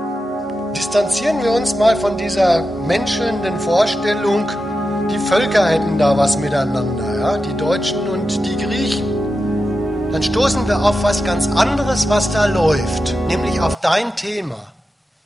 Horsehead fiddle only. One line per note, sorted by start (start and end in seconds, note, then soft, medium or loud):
0.00 0.83 B3 medium
0.81 1.73 A#3 medium
1.73 2.68 A#3 medium
2.66 3.60 B3 medium
3.58 5.41 C#4 medium
5.39 6.76 D#4 medium
7.22 8.13 C#4 medium
8.12 9.06 B3 medium
9.05 10.89 D#4 medium
10.87 12.25 C#4 medium
12.69 13.75 B3 medium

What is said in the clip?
distanzieren wir uns mal von dieser menschelnden Vorstellung, die Völker hätten da was miteinander, ja, die Deutschen und die Griechen. Dann stoßen wir auf was ganz anderes, was da läuft, nämlich auf dein Thema.